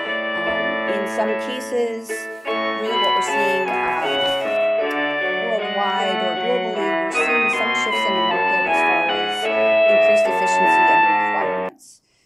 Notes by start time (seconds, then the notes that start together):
0.06 A2 D5
0.46 A3 E4 A4
0.88 C#5
1.28 A3 E4 A4
2.09 A3 E4 A4
2.45 C#4 E4 A4 C#6
2.49 A2
2.87 B2 B5
3.27 C#3 A5
3.67 B2 G#5
4.01 C#4 E4 G#4
4.05 C#3 F#5
4.43 G#2 E5
4.78 A3 D4 F#4
4.83 D3 D5
5.21 F#3
5.59 G#3 F#5
5.99 A3
6.36 F#3
6.76 E3
7.10 A3 C4 F#4
7.15 D#3 D#6
7.21 E6
7.29 D#6
7.53 B2 C6
7.92 A2 B5
8.31 F#2 A5
8.65 B3 E4
8.69 E2 G#5
9.08 G#2 F#5
9.42 A3 C#4 E4 E5
9.46 A2
9.86 G#2
10.25 F#2 A5
10.64 E2
11.02 G#2
11.41 F#2